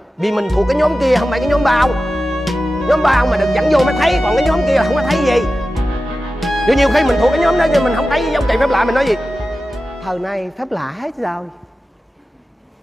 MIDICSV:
0, 0, Header, 1, 7, 480
1, 0, Start_track
1, 0, Key_signature, 5, "major"
1, 0, Tempo, 659341
1, 362, Time_signature, 4, 2, 24, 8
1, 8009, End_track
2, 0, Start_track
2, 0, Title_t, "Erhu"
2, 0, Program_c, 0, 110
2, 141, Note_on_c, 0, 70, 65
2, 378, Note_on_c, 0, 71, 72
2, 389, Note_off_c, 0, 70, 0
2, 855, Note_on_c, 0, 75, 73
2, 866, Note_off_c, 0, 71, 0
2, 1330, Note_on_c, 0, 73, 81
2, 1341, Note_off_c, 0, 75, 0
2, 1805, Note_on_c, 0, 71, 70
2, 1816, Note_off_c, 0, 73, 0
2, 2046, Note_on_c, 0, 73, 75
2, 2057, Note_off_c, 0, 71, 0
2, 2284, Note_off_c, 0, 73, 0
2, 2292, Note_on_c, 0, 75, 88
2, 2768, Note_on_c, 0, 78, 84
2, 2779, Note_off_c, 0, 75, 0
2, 3247, Note_on_c, 0, 75, 90
2, 3258, Note_off_c, 0, 78, 0
2, 3731, Note_on_c, 0, 73, 75
2, 3742, Note_off_c, 0, 75, 0
2, 4086, Note_off_c, 0, 73, 0
2, 4690, Note_on_c, 0, 80, 89
2, 4909, Note_off_c, 0, 80, 0
2, 4935, Note_on_c, 0, 80, 91
2, 5174, Note_on_c, 0, 75, 88
2, 5185, Note_off_c, 0, 80, 0
2, 5658, Note_on_c, 0, 76, 78
2, 5669, Note_off_c, 0, 75, 0
2, 5890, Note_off_c, 0, 76, 0
2, 5901, Note_on_c, 0, 70, 76
2, 6115, Note_off_c, 0, 70, 0
2, 6140, Note_on_c, 0, 71, 83
2, 6619, Note_on_c, 0, 75, 74
2, 6630, Note_off_c, 0, 71, 0
2, 7098, Note_on_c, 0, 76, 78
2, 7109, Note_off_c, 0, 75, 0
2, 7810, Note_off_c, 0, 76, 0
2, 8009, End_track
3, 0, Start_track
3, 0, Title_t, "Analog synth pad"
3, 0, Program_c, 1, 89
3, 359, Note_on_c, 1, 51, 73
3, 361, Note_on_c, 1, 66, 82
3, 362, Note_on_c, 1, 63, 66
3, 364, Note_on_c, 1, 54, 64
3, 4171, Note_off_c, 1, 51, 0
3, 4173, Note_off_c, 1, 63, 0
3, 4173, Note_off_c, 1, 66, 0
3, 4174, Note_off_c, 1, 54, 0
3, 4200, Note_on_c, 1, 56, 64
3, 4201, Note_on_c, 1, 59, 66
3, 4202, Note_on_c, 1, 68, 78
3, 4204, Note_on_c, 1, 52, 72
3, 6103, Note_off_c, 1, 68, 0
3, 6111, Note_on_c, 1, 66, 81
3, 8009, Note_off_c, 1, 52, 0
3, 8009, Note_off_c, 1, 56, 0
3, 8009, Note_off_c, 1, 59, 0
3, 8009, Note_off_c, 1, 66, 0
3, 8009, End_track
4, 0, Start_track
4, 0, Title_t, "Clean electric guitar"
4, 0, Program_c, 2, 27
4, 368, Note_on_c, 2, 54, 68
4, 601, Note_off_c, 2, 54, 0
4, 609, Note_on_c, 2, 54, 53
4, 850, Note_on_c, 2, 58, 53
4, 1090, Note_on_c, 2, 63, 56
4, 1322, Note_off_c, 2, 54, 0
4, 1330, Note_on_c, 2, 54, 53
4, 1566, Note_off_c, 2, 58, 0
4, 1795, Note_off_c, 2, 54, 0
4, 1803, Note_on_c, 2, 54, 53
4, 2037, Note_off_c, 2, 63, 0
4, 2040, Note_on_c, 2, 63, 58
4, 2271, Note_off_c, 2, 54, 0
4, 2279, Note_on_c, 2, 54, 69
4, 2513, Note_off_c, 2, 54, 0
4, 2522, Note_on_c, 2, 54, 54
4, 2766, Note_on_c, 2, 56, 53
4, 2882, Note_off_c, 2, 56, 0
4, 2882, Note_on_c, 2, 58, 42
4, 2998, Note_off_c, 2, 63, 0
4, 3001, Note_on_c, 2, 63, 61
4, 3236, Note_off_c, 2, 54, 0
4, 3244, Note_on_c, 2, 54, 50
4, 3470, Note_off_c, 2, 58, 0
4, 3478, Note_on_c, 2, 58, 50
4, 3709, Note_off_c, 2, 54, 0
4, 3718, Note_on_c, 2, 54, 53
4, 3954, Note_off_c, 2, 63, 0
4, 3957, Note_on_c, 2, 63, 57
4, 4196, Note_off_c, 2, 58, 0
4, 4199, Note_on_c, 2, 59, 71
4, 4248, Note_off_c, 2, 54, 0
4, 4442, Note_off_c, 2, 59, 0
4, 4444, Note_on_c, 2, 59, 55
4, 4676, Note_off_c, 2, 63, 0
4, 4679, Note_on_c, 2, 63, 57
4, 4919, Note_on_c, 2, 68, 58
4, 5156, Note_off_c, 2, 59, 0
4, 5159, Note_on_c, 2, 59, 52
4, 5642, Note_off_c, 2, 59, 0
4, 5645, Note_on_c, 2, 59, 52
4, 5880, Note_off_c, 2, 68, 0
4, 5883, Note_on_c, 2, 68, 59
4, 6118, Note_off_c, 2, 59, 0
4, 6121, Note_on_c, 2, 59, 76
4, 6359, Note_off_c, 2, 59, 0
4, 6362, Note_on_c, 2, 59, 53
4, 6843, Note_off_c, 2, 68, 0
4, 6846, Note_on_c, 2, 68, 63
4, 7079, Note_off_c, 2, 59, 0
4, 7082, Note_on_c, 2, 59, 55
4, 7227, Note_off_c, 2, 63, 0
4, 7562, Note_off_c, 2, 59, 0
4, 7564, Note_on_c, 2, 59, 52
4, 7808, Note_off_c, 2, 68, 0
4, 7811, Note_on_c, 2, 68, 56
4, 8009, Note_off_c, 2, 59, 0
4, 8009, Note_off_c, 2, 68, 0
4, 8009, End_track
5, 0, Start_track
5, 0, Title_t, "Overdriven electric guitar"
5, 0, Program_c, 3, 29
5, 4189, Note_on_c, 3, 52, 82
5, 4196, Note_on_c, 3, 56, 82
5, 4202, Note_on_c, 3, 59, 89
5, 4209, Note_on_c, 3, 63, 85
5, 4217, Note_on_c, 3, 68, 89
5, 4421, Note_off_c, 3, 68, 0
5, 4429, Note_on_c, 3, 68, 46
5, 4435, Note_off_c, 3, 52, 0
5, 4439, Note_off_c, 3, 56, 0
5, 4442, Note_off_c, 3, 59, 0
5, 4446, Note_off_c, 3, 63, 0
5, 4453, Note_on_c, 3, 63, 44
5, 4472, Note_on_c, 3, 59, 37
5, 5138, Note_on_c, 3, 52, 63
5, 5160, Note_on_c, 3, 56, 64
5, 5171, Note_off_c, 3, 59, 0
5, 5173, Note_on_c, 3, 59, 72
5, 5198, Note_off_c, 3, 68, 0
5, 5201, Note_on_c, 3, 68, 77
5, 6105, Note_off_c, 3, 52, 0
5, 6108, Note_on_c, 3, 52, 67
5, 6116, Note_off_c, 3, 56, 0
5, 6119, Note_on_c, 3, 56, 73
5, 6123, Note_off_c, 3, 59, 0
5, 6126, Note_on_c, 3, 59, 71
5, 6130, Note_off_c, 3, 63, 0
5, 6133, Note_off_c, 3, 68, 0
5, 6133, Note_on_c, 3, 63, 80
5, 6136, Note_on_c, 3, 68, 85
5, 6343, Note_off_c, 3, 68, 0
5, 6352, Note_on_c, 3, 68, 40
5, 6355, Note_off_c, 3, 52, 0
5, 6361, Note_off_c, 3, 56, 0
5, 6364, Note_off_c, 3, 59, 0
5, 6365, Note_off_c, 3, 63, 0
5, 6374, Note_on_c, 3, 63, 38
5, 6391, Note_on_c, 3, 59, 36
5, 6588, Note_on_c, 3, 56, 52
5, 6597, Note_off_c, 3, 68, 0
5, 6598, Note_off_c, 3, 59, 0
5, 6606, Note_off_c, 3, 63, 0
5, 6606, Note_on_c, 3, 59, 48
5, 6615, Note_on_c, 3, 63, 50
5, 6629, Note_on_c, 3, 68, 54
5, 7064, Note_on_c, 3, 52, 66
5, 7080, Note_off_c, 3, 56, 0
5, 7083, Note_on_c, 3, 56, 64
5, 7095, Note_off_c, 3, 59, 0
5, 7098, Note_on_c, 3, 59, 72
5, 7124, Note_off_c, 3, 68, 0
5, 7127, Note_on_c, 3, 68, 70
5, 8009, Note_off_c, 3, 52, 0
5, 8009, Note_off_c, 3, 56, 0
5, 8009, Note_off_c, 3, 59, 0
5, 8009, Note_off_c, 3, 63, 0
5, 8009, Note_off_c, 3, 68, 0
5, 8009, End_track
6, 0, Start_track
6, 0, Title_t, "Sub bass"
6, 0, Program_c, 4, 38
6, 362, Note_on_c, 4, 35, 87
6, 1053, Note_off_c, 4, 35, 0
6, 1078, Note_on_c, 4, 30, 87
6, 1536, Note_off_c, 4, 30, 0
6, 1559, Note_on_c, 4, 35, 99
6, 2016, Note_off_c, 4, 35, 0
6, 2043, Note_on_c, 4, 34, 82
6, 2270, Note_off_c, 4, 34, 0
6, 2281, Note_on_c, 4, 35, 97
6, 2972, Note_off_c, 4, 35, 0
6, 3000, Note_on_c, 4, 30, 83
6, 3229, Note_off_c, 4, 30, 0
6, 3239, Note_on_c, 4, 35, 89
6, 3931, Note_off_c, 4, 35, 0
6, 3958, Note_on_c, 4, 27, 88
6, 4188, Note_off_c, 4, 27, 0
6, 4201, Note_on_c, 4, 28, 91
6, 4892, Note_off_c, 4, 28, 0
6, 4917, Note_on_c, 4, 35, 81
6, 5375, Note_off_c, 4, 35, 0
6, 5398, Note_on_c, 4, 28, 103
6, 5856, Note_off_c, 4, 28, 0
6, 5878, Note_on_c, 4, 27, 79
6, 6108, Note_off_c, 4, 27, 0
6, 6120, Note_on_c, 4, 28, 88
6, 6812, Note_off_c, 4, 28, 0
6, 6837, Note_on_c, 4, 35, 85
6, 7068, Note_off_c, 4, 35, 0
6, 7079, Note_on_c, 4, 28, 94
6, 7772, Note_off_c, 4, 28, 0
6, 7799, Note_on_c, 4, 27, 73
6, 8009, Note_off_c, 4, 27, 0
6, 8009, End_track
7, 0, Start_track
7, 0, Title_t, "Drums"
7, 361, Note_on_c, 9, 42, 59
7, 362, Note_on_c, 9, 36, 99
7, 434, Note_off_c, 9, 42, 0
7, 435, Note_off_c, 9, 36, 0
7, 842, Note_on_c, 9, 38, 95
7, 846, Note_on_c, 9, 42, 60
7, 915, Note_off_c, 9, 38, 0
7, 918, Note_off_c, 9, 42, 0
7, 1079, Note_on_c, 9, 36, 76
7, 1152, Note_off_c, 9, 36, 0
7, 1321, Note_on_c, 9, 36, 72
7, 1326, Note_on_c, 9, 42, 66
7, 1393, Note_off_c, 9, 36, 0
7, 1399, Note_off_c, 9, 42, 0
7, 1799, Note_on_c, 9, 38, 103
7, 1802, Note_on_c, 9, 42, 63
7, 1871, Note_off_c, 9, 38, 0
7, 1875, Note_off_c, 9, 42, 0
7, 2281, Note_on_c, 9, 36, 104
7, 2281, Note_on_c, 9, 42, 63
7, 2353, Note_off_c, 9, 36, 0
7, 2354, Note_off_c, 9, 42, 0
7, 2761, Note_on_c, 9, 38, 95
7, 2764, Note_on_c, 9, 42, 61
7, 2834, Note_off_c, 9, 38, 0
7, 2837, Note_off_c, 9, 42, 0
7, 2998, Note_on_c, 9, 36, 81
7, 3071, Note_off_c, 9, 36, 0
7, 3239, Note_on_c, 9, 36, 71
7, 3246, Note_on_c, 9, 42, 63
7, 3312, Note_off_c, 9, 36, 0
7, 3319, Note_off_c, 9, 42, 0
7, 3718, Note_on_c, 9, 38, 95
7, 3721, Note_on_c, 9, 42, 60
7, 3791, Note_off_c, 9, 38, 0
7, 3794, Note_off_c, 9, 42, 0
7, 3959, Note_on_c, 9, 36, 74
7, 4032, Note_off_c, 9, 36, 0
7, 4197, Note_on_c, 9, 42, 61
7, 4199, Note_on_c, 9, 36, 103
7, 4270, Note_off_c, 9, 42, 0
7, 4272, Note_off_c, 9, 36, 0
7, 4678, Note_on_c, 9, 38, 100
7, 4681, Note_on_c, 9, 42, 64
7, 4750, Note_off_c, 9, 38, 0
7, 4754, Note_off_c, 9, 42, 0
7, 4917, Note_on_c, 9, 36, 77
7, 4989, Note_off_c, 9, 36, 0
7, 5157, Note_on_c, 9, 36, 69
7, 5159, Note_on_c, 9, 42, 68
7, 5230, Note_off_c, 9, 36, 0
7, 5232, Note_off_c, 9, 42, 0
7, 5637, Note_on_c, 9, 38, 99
7, 5640, Note_on_c, 9, 42, 58
7, 5710, Note_off_c, 9, 38, 0
7, 5713, Note_off_c, 9, 42, 0
7, 6120, Note_on_c, 9, 36, 102
7, 6121, Note_on_c, 9, 42, 59
7, 6193, Note_off_c, 9, 36, 0
7, 6194, Note_off_c, 9, 42, 0
7, 6601, Note_on_c, 9, 38, 97
7, 6604, Note_on_c, 9, 42, 60
7, 6674, Note_off_c, 9, 38, 0
7, 6677, Note_off_c, 9, 42, 0
7, 6838, Note_on_c, 9, 36, 79
7, 6911, Note_off_c, 9, 36, 0
7, 7079, Note_on_c, 9, 36, 69
7, 7083, Note_on_c, 9, 42, 68
7, 7152, Note_off_c, 9, 36, 0
7, 7156, Note_off_c, 9, 42, 0
7, 7556, Note_on_c, 9, 38, 100
7, 7559, Note_on_c, 9, 42, 59
7, 7629, Note_off_c, 9, 38, 0
7, 7632, Note_off_c, 9, 42, 0
7, 7800, Note_on_c, 9, 36, 80
7, 7873, Note_off_c, 9, 36, 0
7, 8009, End_track
0, 0, End_of_file